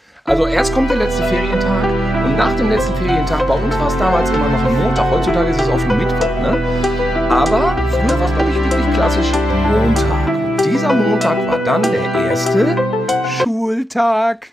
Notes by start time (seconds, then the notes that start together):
0.27 E1 B2 E4
0.51 B4
0.59 G4, closed hi-hat
0.68 G3
0.90 B4
1.21 E5
1.40 E4
1.52 B4
1.83 G4, closed hi-hat
2.14 E4
2.46 G4, closed hi-hat
2.77 F#1 C3 C5
3.08 F#5, closed hi-hat
3.40 A3 F#4 C5
3.71 A4, closed hi-hat
3.78 C5
4.02 F#4
4.34 A4, closed hi-hat
4.65 C5
4.96 F#5, closed hi-hat
5.27 E1 B2 E4 G4
5.43 B4
5.58 G4 E5, closed hi-hat
5.74 E4
5.90 G3 B4
6.06 G4
6.21 B4 E5, closed hi-hat
6.34 B4 E5
6.40 E4
6.52 E4 B4
6.83 G4, closed hi-hat
6.99 B4
7.15 E4 E5
7.31 E4
7.46 G4, closed hi-hat
7.62 G4
7.77 C2 D3 G4
7.93 C5
8.08 D4 C5, closed hi-hat
8.39 E4 G4
8.55 G4
8.71 E4 C5, closed hi-hat
8.77 C5
8.87 D4
9.02 D4
9.18 E4
9.33 D4 G4, closed hi-hat
9.50 C5
9.64 D4
9.96 E4 G4, closed hi-hat
10.12 G4
10.27 B2 E4
10.58 G4, closed hi-hat
10.75 B4
10.89 B4 E5
11.06 E4
11.13 B4
11.21 E5, closed hi-hat
11.37 G4
11.52 B4
11.68 E5
11.83 E4 G4, closed hi-hat
12.14 E4 G4
12.30 B4
12.46 G4 E5, closed hi-hat
12.62 E4
12.77 C3 C5
12.93 A4
13.08 C5 F#5, closed hi-hat
13.24 A3 F#5
13.40 F#4 C5